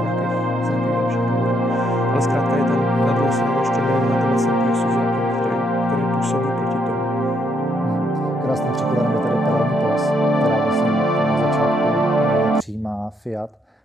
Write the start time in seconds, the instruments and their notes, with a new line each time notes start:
Already playing: analog synth pad A#2 A#3 D#4 F4 C5, synth drone F3 C4
1.19 analog synth pad G4
7.22 analog synth pad D3
8.15 analog synth pad D5
8.31 analog synth pad A3
8.81 analog synth pad C4
10.39 analog synth pad F4